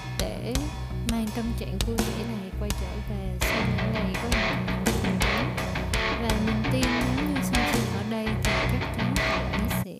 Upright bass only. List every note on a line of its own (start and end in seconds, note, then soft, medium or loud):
0.01 0.18 B1 medium
0.19 0.36 D1 medium
0.37 0.54 B1 medium
0.55 0.72 B1 medium
0.73 0.90 B1 medium
0.90 1.07 B1 medium
1.09 1.26 A1 medium
1.27 1.44 B1 medium
1.45 1.62 B1 medium
1.63 1.80 B1 medium
1.80 1.97 G1 medium
1.98 2.32 B1 medium
2.53 2.69 B1 medium
2.70 2.87 B1 medium
2.89 3.05 B1 medium
3.06 3.23 B1 medium
3.25 3.41 B1 medium
3.42 3.59 B1 medium
3.60 3.77 B1 medium
3.78 3.95 B1 medium
3.96 4.13 B1 medium
4.14 4.31 B1 medium
4.32 4.49 D1 medium
4.49 4.66 B1 medium
4.67 4.84 B1 medium
4.85 5.02 B1 medium
5.03 5.20 B1 medium
5.22 5.39 B1 medium
5.39 5.56 B1 medium
5.57 5.74 B1 medium
5.75 5.92 B1 medium
5.94 6.10 D1 medium
6.12 6.28 B1 medium
6.30 6.46 B1 medium
6.47 6.64 B1 medium
6.66 6.82 B1 medium
6.83 7.00 A1 medium
7.01 7.17 B1 medium
7.19 7.36 B1 medium
7.37 7.54 B1 medium
7.55 7.72 G1 medium
7.73 8.06 B1 medium
8.27 8.43 B1 medium
8.45 8.61 B1 medium
8.63 8.79 B1 medium
8.80 8.97 B1 medium
8.99 9.15 B1 medium
9.16 9.33 B1 medium
9.34 9.51 B1 medium
9.53 9.69 B1 medium
9.71 9.85 B1 medium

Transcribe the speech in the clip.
để mang tâm trạng vui vẻ này quay trở về sau những ngày có những chuyện không vui đến và mình tin nếu như Song Jin ở đây thì chắc chắn cậu ấy sẽ